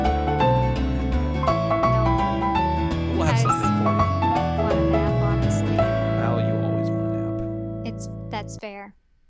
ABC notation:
X:1
M:4/4
L:1/8
Q:"Swing" 1/4=167
K:Amix
V:1 name="Upright piano"
[Af] [Af] [=ca]2 z4 | [e=c'^c'] [ec'] [ec'] [gb] [gb] [gb] a2 | z3 [^g^d'e'] [ge'] [ec'] [ec'] a | [d=f^f] [^Ge] [Ec] [Ge]4- [Ge] |
e8- | e8 |]
V:2 name="Steel-string acoustic guitar"
[D,A,=CF] [A,CF] [D,A,CF] [A,CF] [D,A,CF] [A,CF] [D,A,CF] [A,CF] | [A,,E,G,CE] [G,CE] [E,G,CE] [G,CE] [A,,E,G,CE] [CE] [E,G,CE] [G,CE] | [E,,B,,E,^G,DE] [E,G,DE] [E,G,DE] [E,G,DE] [E,,B,,E,G,DE] [E,G,DE] [E,G,DE] [E,G,DE] | [E,,B,,E,^G,DE] [E,G,DE] [E,,B,,E,G,DE] [E,G,DE] [E,G,DE] [E,G,DE] [E,,B,,E,G,DE] [E,G,DE] |
[A,,E,G,CE]8- | [A,,E,G,CE]8 |]
V:3 name="Clean electric guitar" clef=bass
[D,A,] [D,A,] [D,B,] [D,A,] [D,=C] [D,C] [D,B,] [D,A,] | [A,,E,] [A,,E,] [A,,F,] [A,,E,] [A,,G,] [A,,G,] [A,,F,] [A,,E,] | [E,,B,,] [E,,B,,] [E,,C,] [E,,B,,] [E,,D,] [E,,D,] [E,,C,] [E,,B,,] | [E,,B,,]2 [E,,B,,] [E,,B,,] [E,,C,]2 [E,,D,] [E,,D,] |
[A,,E,G,CG]8- | [A,,E,G,CG]8 |]
V:4 name="Upright bass" clef=bass
D,,2 B,,,2 =C,,2 D,,2 | A,,,2 B,,,2 C,,2 ^D,,2 | E,,2 B,, z ^G,,2 F,,2 | E,,2 D,,2 B,,,2 ^G,,,2 |
A,,,8- | A,,,8 |]